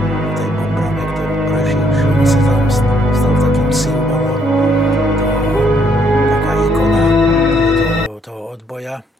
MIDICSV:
0, 0, Header, 1, 7, 480
1, 0, Start_track
1, 0, Key_signature, 5, "minor"
1, 0, Tempo, 571429
1, 823, Time_signature, 5, 2, 24, 8
1, 6772, End_track
2, 0, Start_track
2, 0, Title_t, "Violin section"
2, 0, Program_c, 0, 48
2, 5630, Note_on_c, 0, 94, 36
2, 5633, Note_on_c, 0, 88, 36
2, 6772, Note_off_c, 0, 88, 0
2, 6772, Note_off_c, 0, 94, 0
2, 6772, End_track
3, 0, Start_track
3, 0, Title_t, "Violin section"
3, 0, Program_c, 1, 48
3, 0, Note_on_c, 1, 71, 42
3, 793, Note_off_c, 1, 71, 0
3, 827, Note_on_c, 1, 71, 41
3, 3191, Note_off_c, 1, 71, 0
3, 3221, Note_on_c, 1, 71, 48
3, 5588, Note_off_c, 1, 71, 0
3, 5622, Note_on_c, 1, 71, 46
3, 6772, Note_off_c, 1, 71, 0
3, 6772, End_track
4, 0, Start_track
4, 0, Title_t, "French horn section"
4, 0, Program_c, 2, 60
4, 0, Note_on_c, 2, 59, 46
4, 822, Note_off_c, 2, 59, 0
4, 1064, Note_on_c, 2, 63, 60
4, 1750, Note_off_c, 2, 63, 0
4, 1787, Note_on_c, 2, 61, 60
4, 2262, Note_on_c, 2, 59, 70
4, 2265, Note_off_c, 2, 61, 0
4, 3219, Note_on_c, 2, 63, 62
4, 3223, Note_off_c, 2, 59, 0
4, 3691, Note_off_c, 2, 63, 0
4, 3698, Note_on_c, 2, 61, 52
4, 4181, Note_off_c, 2, 61, 0
4, 4184, Note_on_c, 2, 63, 70
4, 4654, Note_off_c, 2, 63, 0
4, 4663, Note_on_c, 2, 68, 89
4, 5623, Note_off_c, 2, 68, 0
4, 5626, Note_on_c, 2, 64, 64
4, 6565, Note_off_c, 2, 64, 0
4, 6581, Note_on_c, 2, 63, 57
4, 6772, Note_off_c, 2, 63, 0
4, 6772, End_track
5, 0, Start_track
5, 0, Title_t, "Cello section"
5, 0, Program_c, 3, 48
5, 0, Note_on_c, 3, 52, 49
5, 97, Note_off_c, 3, 52, 0
5, 104, Note_on_c, 3, 51, 43
5, 344, Note_off_c, 3, 51, 0
5, 344, Note_on_c, 3, 52, 49
5, 823, Note_off_c, 3, 52, 0
5, 825, Note_on_c, 3, 51, 43
5, 1304, Note_off_c, 3, 51, 0
5, 1305, Note_on_c, 3, 49, 46
5, 2264, Note_off_c, 3, 49, 0
5, 2264, Note_on_c, 3, 47, 52
5, 2744, Note_off_c, 3, 47, 0
5, 2744, Note_on_c, 3, 51, 45
5, 2984, Note_off_c, 3, 51, 0
5, 2986, Note_on_c, 3, 49, 46
5, 3220, Note_off_c, 3, 49, 0
5, 3227, Note_on_c, 3, 47, 42
5, 3464, Note_on_c, 3, 51, 47
5, 3465, Note_off_c, 3, 47, 0
5, 4664, Note_off_c, 3, 51, 0
5, 4666, Note_on_c, 3, 49, 47
5, 4905, Note_off_c, 3, 49, 0
5, 4907, Note_on_c, 3, 47, 45
5, 5145, Note_off_c, 3, 47, 0
5, 5145, Note_on_c, 3, 49, 46
5, 5384, Note_off_c, 3, 49, 0
5, 5385, Note_on_c, 3, 51, 50
5, 5624, Note_off_c, 3, 51, 0
5, 5625, Note_on_c, 3, 56, 51
5, 5859, Note_off_c, 3, 56, 0
5, 5864, Note_on_c, 3, 52, 49
5, 6104, Note_off_c, 3, 52, 0
5, 6109, Note_on_c, 3, 49, 49
5, 6345, Note_on_c, 3, 47, 38
5, 6346, Note_off_c, 3, 49, 0
5, 6583, Note_on_c, 3, 52, 45
5, 6584, Note_off_c, 3, 47, 0
5, 6772, Note_off_c, 3, 52, 0
5, 6772, End_track
6, 0, Start_track
6, 0, Title_t, "Double bass section"
6, 0, Program_c, 4, 48
6, 0, Note_on_c, 4, 32, 37
6, 789, Note_off_c, 4, 32, 0
6, 823, Note_on_c, 4, 32, 48
6, 3189, Note_off_c, 4, 32, 0
6, 3220, Note_on_c, 4, 32, 45
6, 5588, Note_off_c, 4, 32, 0
6, 5621, Note_on_c, 4, 32, 46
6, 6772, Note_off_c, 4, 32, 0
6, 6772, End_track
7, 0, Start_track
7, 0, Title_t, "Synth drone"
7, 0, Program_c, 5, 95
7, 0, Note_on_c, 5, 32, 60
7, 796, Note_off_c, 5, 32, 0
7, 815, Note_on_c, 5, 32, 55
7, 3185, Note_off_c, 5, 32, 0
7, 3224, Note_on_c, 5, 32, 57
7, 5590, Note_off_c, 5, 32, 0
7, 5640, Note_on_c, 5, 32, 59
7, 6772, Note_off_c, 5, 32, 0
7, 6772, End_track
0, 0, End_of_file